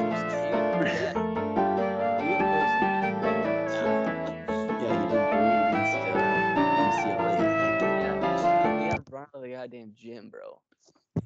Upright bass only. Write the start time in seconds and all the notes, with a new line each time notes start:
Already playing: A#1
0.73 F2
1.14 F2
1.35 G2
2.39 D2
3.02 A1
4.06 E2
4.48 E2
4.68 D2
5.72 A1
6.35 A#1
7.39 A1
7.80 C#2
8.01 D2